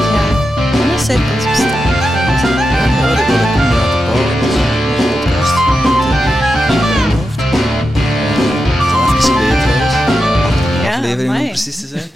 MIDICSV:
0, 0, Header, 1, 5, 480
1, 0, Start_track
1, 0, Key_signature, -1, "minor"
1, 0, Tempo, 424929
1, 1300, Time_signature, 4, 2, 24, 8
1, 12309, End_track
2, 0, Start_track
2, 0, Title_t, "Harmonica"
2, 0, Program_c, 0, 22
2, 0, Note_on_c, 0, 74, 93
2, 957, Note_off_c, 0, 74, 0
2, 1655, Note_on_c, 0, 81, 99
2, 1794, Note_off_c, 0, 81, 0
2, 1809, Note_on_c, 0, 79, 84
2, 1976, Note_on_c, 0, 81, 84
2, 1993, Note_off_c, 0, 79, 0
2, 2149, Note_on_c, 0, 77, 84
2, 2166, Note_off_c, 0, 81, 0
2, 2267, Note_off_c, 0, 77, 0
2, 2274, Note_on_c, 0, 81, 89
2, 2430, Note_on_c, 0, 79, 98
2, 2447, Note_off_c, 0, 81, 0
2, 2594, Note_on_c, 0, 81, 91
2, 2611, Note_off_c, 0, 79, 0
2, 2743, Note_off_c, 0, 81, 0
2, 2750, Note_on_c, 0, 77, 79
2, 2901, Note_off_c, 0, 77, 0
2, 2910, Note_on_c, 0, 81, 85
2, 3101, Note_on_c, 0, 79, 79
2, 3118, Note_off_c, 0, 81, 0
2, 3237, Note_off_c, 0, 79, 0
2, 3256, Note_on_c, 0, 81, 80
2, 3394, Note_off_c, 0, 81, 0
2, 3420, Note_on_c, 0, 77, 81
2, 3557, Note_off_c, 0, 77, 0
2, 3569, Note_on_c, 0, 81, 82
2, 3735, Note_on_c, 0, 79, 84
2, 3752, Note_off_c, 0, 81, 0
2, 3874, Note_off_c, 0, 79, 0
2, 3890, Note_on_c, 0, 81, 77
2, 4031, Note_off_c, 0, 81, 0
2, 4047, Note_on_c, 0, 77, 90
2, 4210, Note_on_c, 0, 74, 90
2, 4227, Note_off_c, 0, 77, 0
2, 4498, Note_off_c, 0, 74, 0
2, 6128, Note_on_c, 0, 86, 94
2, 6271, Note_off_c, 0, 86, 0
2, 6287, Note_on_c, 0, 84, 93
2, 6456, Note_on_c, 0, 86, 85
2, 6473, Note_off_c, 0, 84, 0
2, 6624, Note_on_c, 0, 84, 88
2, 6641, Note_off_c, 0, 86, 0
2, 6776, Note_on_c, 0, 81, 83
2, 6793, Note_off_c, 0, 84, 0
2, 6930, Note_on_c, 0, 79, 87
2, 6946, Note_off_c, 0, 81, 0
2, 7072, Note_off_c, 0, 79, 0
2, 7080, Note_on_c, 0, 81, 90
2, 7227, Note_off_c, 0, 81, 0
2, 7248, Note_on_c, 0, 80, 81
2, 7391, Note_off_c, 0, 80, 0
2, 7398, Note_on_c, 0, 79, 84
2, 7545, Note_off_c, 0, 79, 0
2, 7552, Note_on_c, 0, 77, 79
2, 7703, Note_off_c, 0, 77, 0
2, 7708, Note_on_c, 0, 74, 98
2, 7961, Note_off_c, 0, 74, 0
2, 9947, Note_on_c, 0, 86, 104
2, 10128, Note_on_c, 0, 84, 92
2, 10145, Note_off_c, 0, 86, 0
2, 10268, Note_on_c, 0, 86, 90
2, 10285, Note_off_c, 0, 84, 0
2, 10440, Note_on_c, 0, 84, 90
2, 10457, Note_off_c, 0, 86, 0
2, 10589, Note_on_c, 0, 81, 85
2, 10606, Note_off_c, 0, 84, 0
2, 10746, Note_on_c, 0, 79, 77
2, 10762, Note_off_c, 0, 81, 0
2, 10899, Note_off_c, 0, 79, 0
2, 10917, Note_on_c, 0, 81, 91
2, 11058, Note_off_c, 0, 81, 0
2, 11065, Note_on_c, 0, 79, 83
2, 11209, Note_off_c, 0, 79, 0
2, 11216, Note_on_c, 0, 79, 85
2, 11385, Note_on_c, 0, 77, 86
2, 11402, Note_off_c, 0, 79, 0
2, 11529, Note_off_c, 0, 77, 0
2, 11536, Note_on_c, 0, 74, 96
2, 11795, Note_off_c, 0, 74, 0
2, 12309, End_track
3, 0, Start_track
3, 0, Title_t, "Distorted electric guitar"
3, 0, Program_c, 1, 30
3, 0, Note_on_c, 1, 45, 79
3, 0, Note_on_c, 1, 57, 85
3, 154, Note_off_c, 1, 45, 0
3, 159, Note_off_c, 1, 57, 0
3, 162, Note_on_c, 1, 44, 80
3, 171, Note_on_c, 1, 56, 87
3, 331, Note_off_c, 1, 44, 0
3, 335, Note_off_c, 1, 56, 0
3, 338, Note_on_c, 1, 38, 67
3, 588, Note_off_c, 1, 38, 0
3, 644, Note_on_c, 1, 48, 72
3, 653, Note_on_c, 1, 60, 91
3, 812, Note_off_c, 1, 48, 0
3, 816, Note_off_c, 1, 60, 0
3, 820, Note_on_c, 1, 38, 89
3, 833, Note_on_c, 1, 50, 101
3, 1122, Note_off_c, 1, 38, 0
3, 1128, Note_off_c, 1, 50, 0
3, 1140, Note_on_c, 1, 38, 58
3, 1271, Note_off_c, 1, 38, 0
3, 1299, Note_on_c, 1, 38, 83
3, 1307, Note_on_c, 1, 50, 91
3, 2082, Note_off_c, 1, 38, 0
3, 2086, Note_off_c, 1, 50, 0
3, 2091, Note_on_c, 1, 41, 76
3, 2099, Note_on_c, 1, 53, 86
3, 2562, Note_off_c, 1, 41, 0
3, 2566, Note_off_c, 1, 53, 0
3, 2580, Note_on_c, 1, 48, 81
3, 2580, Note_on_c, 1, 60, 88
3, 3047, Note_off_c, 1, 48, 0
3, 3047, Note_off_c, 1, 60, 0
3, 3063, Note_on_c, 1, 50, 79
3, 3063, Note_on_c, 1, 62, 83
3, 3222, Note_off_c, 1, 50, 0
3, 3222, Note_off_c, 1, 62, 0
3, 3226, Note_on_c, 1, 48, 80
3, 3231, Note_on_c, 1, 60, 98
3, 3525, Note_off_c, 1, 48, 0
3, 3528, Note_off_c, 1, 60, 0
3, 3542, Note_on_c, 1, 50, 91
3, 3545, Note_on_c, 1, 62, 93
3, 3697, Note_on_c, 1, 45, 76
3, 3701, Note_off_c, 1, 50, 0
3, 3703, Note_off_c, 1, 62, 0
3, 3704, Note_on_c, 1, 57, 94
3, 4001, Note_off_c, 1, 45, 0
3, 4004, Note_off_c, 1, 57, 0
3, 4010, Note_on_c, 1, 44, 78
3, 4013, Note_on_c, 1, 56, 85
3, 4175, Note_off_c, 1, 44, 0
3, 4177, Note_off_c, 1, 56, 0
3, 4183, Note_on_c, 1, 41, 82
3, 4187, Note_on_c, 1, 53, 96
3, 4657, Note_off_c, 1, 41, 0
3, 4659, Note_off_c, 1, 53, 0
3, 4669, Note_on_c, 1, 38, 79
3, 4675, Note_on_c, 1, 50, 94
3, 5133, Note_off_c, 1, 38, 0
3, 5144, Note_off_c, 1, 50, 0
3, 5147, Note_on_c, 1, 38, 76
3, 5155, Note_on_c, 1, 50, 94
3, 5926, Note_off_c, 1, 38, 0
3, 5930, Note_off_c, 1, 50, 0
3, 5936, Note_on_c, 1, 41, 77
3, 5943, Note_on_c, 1, 53, 78
3, 6405, Note_off_c, 1, 41, 0
3, 6409, Note_off_c, 1, 53, 0
3, 6414, Note_on_c, 1, 48, 86
3, 6422, Note_on_c, 1, 60, 82
3, 6884, Note_off_c, 1, 48, 0
3, 6888, Note_off_c, 1, 60, 0
3, 6901, Note_on_c, 1, 50, 90
3, 6903, Note_on_c, 1, 62, 84
3, 7061, Note_off_c, 1, 50, 0
3, 7062, Note_off_c, 1, 62, 0
3, 7076, Note_on_c, 1, 48, 78
3, 7079, Note_on_c, 1, 60, 98
3, 7371, Note_off_c, 1, 48, 0
3, 7372, Note_off_c, 1, 60, 0
3, 7383, Note_on_c, 1, 50, 83
3, 7391, Note_on_c, 1, 62, 90
3, 7542, Note_off_c, 1, 50, 0
3, 7546, Note_off_c, 1, 62, 0
3, 7554, Note_on_c, 1, 45, 91
3, 7565, Note_on_c, 1, 57, 97
3, 7850, Note_off_c, 1, 45, 0
3, 7855, Note_off_c, 1, 57, 0
3, 7861, Note_on_c, 1, 44, 86
3, 7871, Note_on_c, 1, 56, 90
3, 8021, Note_off_c, 1, 44, 0
3, 8026, Note_off_c, 1, 56, 0
3, 8043, Note_on_c, 1, 38, 67
3, 8281, Note_off_c, 1, 38, 0
3, 8339, Note_on_c, 1, 48, 91
3, 8346, Note_on_c, 1, 60, 95
3, 8500, Note_off_c, 1, 48, 0
3, 8504, Note_off_c, 1, 60, 0
3, 8507, Note_on_c, 1, 38, 93
3, 8513, Note_on_c, 1, 50, 82
3, 8806, Note_off_c, 1, 38, 0
3, 8809, Note_off_c, 1, 50, 0
3, 8826, Note_on_c, 1, 38, 64
3, 8955, Note_off_c, 1, 38, 0
3, 8986, Note_on_c, 1, 38, 88
3, 8994, Note_on_c, 1, 50, 97
3, 9766, Note_off_c, 1, 38, 0
3, 9769, Note_off_c, 1, 50, 0
3, 9771, Note_on_c, 1, 41, 85
3, 9773, Note_on_c, 1, 53, 99
3, 10243, Note_off_c, 1, 41, 0
3, 10244, Note_off_c, 1, 53, 0
3, 10249, Note_on_c, 1, 48, 78
3, 10253, Note_on_c, 1, 60, 83
3, 10722, Note_off_c, 1, 48, 0
3, 10724, Note_off_c, 1, 60, 0
3, 10733, Note_on_c, 1, 50, 76
3, 10741, Note_on_c, 1, 62, 90
3, 10897, Note_off_c, 1, 50, 0
3, 10899, Note_on_c, 1, 48, 82
3, 10902, Note_off_c, 1, 62, 0
3, 10905, Note_on_c, 1, 60, 93
3, 11202, Note_off_c, 1, 48, 0
3, 11205, Note_off_c, 1, 60, 0
3, 11213, Note_on_c, 1, 50, 83
3, 11220, Note_on_c, 1, 62, 92
3, 11377, Note_off_c, 1, 50, 0
3, 11377, Note_on_c, 1, 45, 81
3, 11381, Note_off_c, 1, 62, 0
3, 11387, Note_on_c, 1, 57, 95
3, 11681, Note_off_c, 1, 45, 0
3, 11686, Note_off_c, 1, 57, 0
3, 11698, Note_on_c, 1, 44, 80
3, 11705, Note_on_c, 1, 56, 80
3, 11857, Note_off_c, 1, 44, 0
3, 11862, Note_on_c, 1, 41, 81
3, 11863, Note_off_c, 1, 56, 0
3, 11868, Note_on_c, 1, 53, 93
3, 12309, Note_off_c, 1, 41, 0
3, 12309, Note_off_c, 1, 53, 0
3, 12309, End_track
4, 0, Start_track
4, 0, Title_t, "Picked electric bass"
4, 0, Program_c, 2, 34
4, 0, Note_on_c, 2, 33, 92
4, 158, Note_off_c, 2, 33, 0
4, 170, Note_on_c, 2, 32, 86
4, 328, Note_off_c, 2, 32, 0
4, 348, Note_on_c, 2, 26, 73
4, 633, Note_off_c, 2, 26, 0
4, 657, Note_on_c, 2, 36, 89
4, 812, Note_off_c, 2, 36, 0
4, 819, Note_on_c, 2, 26, 87
4, 1109, Note_off_c, 2, 26, 0
4, 1145, Note_on_c, 2, 26, 75
4, 1296, Note_off_c, 2, 26, 0
4, 1302, Note_on_c, 2, 26, 84
4, 2047, Note_off_c, 2, 26, 0
4, 2090, Note_on_c, 2, 29, 83
4, 2538, Note_off_c, 2, 29, 0
4, 2569, Note_on_c, 2, 36, 84
4, 3017, Note_off_c, 2, 36, 0
4, 3052, Note_on_c, 2, 38, 76
4, 3209, Note_off_c, 2, 38, 0
4, 3226, Note_on_c, 2, 36, 85
4, 3513, Note_off_c, 2, 36, 0
4, 3539, Note_on_c, 2, 38, 98
4, 3693, Note_off_c, 2, 38, 0
4, 3702, Note_on_c, 2, 33, 88
4, 3991, Note_off_c, 2, 33, 0
4, 4015, Note_on_c, 2, 32, 76
4, 4171, Note_off_c, 2, 32, 0
4, 4185, Note_on_c, 2, 29, 92
4, 4630, Note_off_c, 2, 29, 0
4, 4670, Note_on_c, 2, 26, 82
4, 5113, Note_off_c, 2, 26, 0
4, 5144, Note_on_c, 2, 26, 92
4, 5889, Note_off_c, 2, 26, 0
4, 5939, Note_on_c, 2, 29, 88
4, 6383, Note_off_c, 2, 29, 0
4, 6421, Note_on_c, 2, 36, 90
4, 6864, Note_off_c, 2, 36, 0
4, 6901, Note_on_c, 2, 38, 93
4, 7055, Note_off_c, 2, 38, 0
4, 7069, Note_on_c, 2, 36, 88
4, 7355, Note_off_c, 2, 36, 0
4, 7390, Note_on_c, 2, 38, 102
4, 7540, Note_off_c, 2, 38, 0
4, 7546, Note_on_c, 2, 33, 93
4, 7834, Note_off_c, 2, 33, 0
4, 7856, Note_on_c, 2, 32, 87
4, 8012, Note_off_c, 2, 32, 0
4, 8026, Note_on_c, 2, 26, 82
4, 8314, Note_off_c, 2, 26, 0
4, 8345, Note_on_c, 2, 36, 84
4, 8497, Note_off_c, 2, 36, 0
4, 8520, Note_on_c, 2, 26, 89
4, 8801, Note_off_c, 2, 26, 0
4, 8826, Note_on_c, 2, 26, 69
4, 8975, Note_off_c, 2, 26, 0
4, 8981, Note_on_c, 2, 26, 90
4, 9728, Note_off_c, 2, 26, 0
4, 9772, Note_on_c, 2, 29, 76
4, 10219, Note_off_c, 2, 29, 0
4, 10254, Note_on_c, 2, 36, 84
4, 10700, Note_off_c, 2, 36, 0
4, 10728, Note_on_c, 2, 38, 85
4, 10888, Note_off_c, 2, 38, 0
4, 10902, Note_on_c, 2, 36, 85
4, 11191, Note_off_c, 2, 36, 0
4, 11214, Note_on_c, 2, 38, 90
4, 11371, Note_off_c, 2, 38, 0
4, 11391, Note_on_c, 2, 33, 75
4, 11676, Note_off_c, 2, 33, 0
4, 11692, Note_on_c, 2, 32, 74
4, 11850, Note_off_c, 2, 32, 0
4, 11863, Note_on_c, 2, 29, 86
4, 12309, Note_off_c, 2, 29, 0
4, 12309, End_track
5, 0, Start_track
5, 0, Title_t, "Drums"
5, 175, Note_on_c, 9, 36, 89
5, 288, Note_off_c, 9, 36, 0
5, 344, Note_on_c, 9, 36, 90
5, 348, Note_on_c, 9, 46, 50
5, 457, Note_off_c, 9, 36, 0
5, 461, Note_off_c, 9, 46, 0
5, 821, Note_on_c, 9, 46, 46
5, 830, Note_on_c, 9, 38, 93
5, 934, Note_off_c, 9, 46, 0
5, 943, Note_off_c, 9, 38, 0
5, 1231, Note_on_c, 9, 38, 30
5, 1302, Note_on_c, 9, 36, 87
5, 1304, Note_on_c, 9, 46, 42
5, 1344, Note_off_c, 9, 38, 0
5, 1415, Note_off_c, 9, 36, 0
5, 1417, Note_off_c, 9, 46, 0
5, 1781, Note_on_c, 9, 46, 38
5, 1790, Note_on_c, 9, 38, 92
5, 1894, Note_off_c, 9, 46, 0
5, 1903, Note_off_c, 9, 38, 0
5, 2090, Note_on_c, 9, 36, 88
5, 2203, Note_off_c, 9, 36, 0
5, 2260, Note_on_c, 9, 46, 47
5, 2373, Note_off_c, 9, 46, 0
5, 2573, Note_on_c, 9, 36, 96
5, 2686, Note_off_c, 9, 36, 0
5, 2741, Note_on_c, 9, 46, 47
5, 2750, Note_on_c, 9, 38, 99
5, 2853, Note_off_c, 9, 46, 0
5, 2863, Note_off_c, 9, 38, 0
5, 3053, Note_on_c, 9, 36, 88
5, 3144, Note_on_c, 9, 38, 30
5, 3166, Note_off_c, 9, 36, 0
5, 3222, Note_on_c, 9, 36, 87
5, 3222, Note_on_c, 9, 46, 49
5, 3257, Note_off_c, 9, 38, 0
5, 3335, Note_off_c, 9, 36, 0
5, 3335, Note_off_c, 9, 46, 0
5, 3702, Note_on_c, 9, 46, 51
5, 3711, Note_on_c, 9, 38, 89
5, 3815, Note_off_c, 9, 46, 0
5, 3824, Note_off_c, 9, 38, 0
5, 4014, Note_on_c, 9, 36, 95
5, 4127, Note_off_c, 9, 36, 0
5, 4186, Note_on_c, 9, 36, 98
5, 4190, Note_on_c, 9, 46, 51
5, 4299, Note_off_c, 9, 36, 0
5, 4303, Note_off_c, 9, 46, 0
5, 4679, Note_on_c, 9, 38, 52
5, 4792, Note_off_c, 9, 38, 0
5, 4988, Note_on_c, 9, 38, 72
5, 5074, Note_off_c, 9, 38, 0
5, 5074, Note_on_c, 9, 38, 68
5, 5147, Note_on_c, 9, 36, 95
5, 5152, Note_on_c, 9, 46, 45
5, 5152, Note_on_c, 9, 55, 76
5, 5187, Note_off_c, 9, 38, 0
5, 5260, Note_off_c, 9, 36, 0
5, 5265, Note_off_c, 9, 46, 0
5, 5265, Note_off_c, 9, 55, 0
5, 5625, Note_on_c, 9, 46, 42
5, 5634, Note_on_c, 9, 38, 96
5, 5738, Note_off_c, 9, 46, 0
5, 5747, Note_off_c, 9, 38, 0
5, 5940, Note_on_c, 9, 36, 85
5, 6053, Note_off_c, 9, 36, 0
5, 6113, Note_on_c, 9, 46, 47
5, 6226, Note_off_c, 9, 46, 0
5, 6419, Note_on_c, 9, 36, 97
5, 6532, Note_off_c, 9, 36, 0
5, 6593, Note_on_c, 9, 46, 43
5, 6602, Note_on_c, 9, 38, 98
5, 6706, Note_off_c, 9, 46, 0
5, 6715, Note_off_c, 9, 38, 0
5, 6901, Note_on_c, 9, 36, 91
5, 7006, Note_on_c, 9, 38, 27
5, 7014, Note_off_c, 9, 36, 0
5, 7071, Note_on_c, 9, 36, 93
5, 7079, Note_on_c, 9, 46, 43
5, 7119, Note_off_c, 9, 38, 0
5, 7184, Note_off_c, 9, 36, 0
5, 7192, Note_off_c, 9, 46, 0
5, 7554, Note_on_c, 9, 46, 47
5, 7563, Note_on_c, 9, 38, 100
5, 7667, Note_off_c, 9, 46, 0
5, 7676, Note_off_c, 9, 38, 0
5, 7858, Note_on_c, 9, 36, 93
5, 7970, Note_off_c, 9, 36, 0
5, 8023, Note_on_c, 9, 46, 53
5, 8024, Note_on_c, 9, 36, 88
5, 8136, Note_off_c, 9, 46, 0
5, 8137, Note_off_c, 9, 36, 0
5, 8500, Note_on_c, 9, 46, 46
5, 8509, Note_on_c, 9, 38, 98
5, 8613, Note_off_c, 9, 46, 0
5, 8622, Note_off_c, 9, 38, 0
5, 8979, Note_on_c, 9, 46, 50
5, 8982, Note_on_c, 9, 36, 91
5, 9092, Note_off_c, 9, 46, 0
5, 9095, Note_off_c, 9, 36, 0
5, 9459, Note_on_c, 9, 46, 47
5, 9468, Note_on_c, 9, 38, 100
5, 9572, Note_off_c, 9, 46, 0
5, 9581, Note_off_c, 9, 38, 0
5, 9775, Note_on_c, 9, 36, 91
5, 9888, Note_off_c, 9, 36, 0
5, 9942, Note_on_c, 9, 46, 46
5, 10055, Note_off_c, 9, 46, 0
5, 10256, Note_on_c, 9, 36, 99
5, 10369, Note_off_c, 9, 36, 0
5, 10425, Note_on_c, 9, 46, 44
5, 10434, Note_on_c, 9, 38, 100
5, 10538, Note_off_c, 9, 46, 0
5, 10547, Note_off_c, 9, 38, 0
5, 10733, Note_on_c, 9, 36, 92
5, 10823, Note_on_c, 9, 38, 30
5, 10846, Note_off_c, 9, 36, 0
5, 10893, Note_on_c, 9, 46, 47
5, 10901, Note_on_c, 9, 36, 92
5, 10936, Note_off_c, 9, 38, 0
5, 11006, Note_off_c, 9, 46, 0
5, 11014, Note_off_c, 9, 36, 0
5, 11373, Note_on_c, 9, 46, 40
5, 11382, Note_on_c, 9, 38, 98
5, 11486, Note_off_c, 9, 46, 0
5, 11495, Note_off_c, 9, 38, 0
5, 11691, Note_on_c, 9, 36, 91
5, 11804, Note_off_c, 9, 36, 0
5, 11862, Note_on_c, 9, 36, 92
5, 11864, Note_on_c, 9, 46, 51
5, 11975, Note_off_c, 9, 36, 0
5, 11977, Note_off_c, 9, 46, 0
5, 12309, End_track
0, 0, End_of_file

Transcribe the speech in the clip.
Ja, Mannencirkels bestaan ook trouwens. Hè. Ja, Ja, maar we, hadden, we hadden Koen de Pauw in onze, in onze podcast. Route 4 uit mijn hoofd. Eh, dat is al even geleden trouwens. 80 Ja, afleveringen om precies te zijn.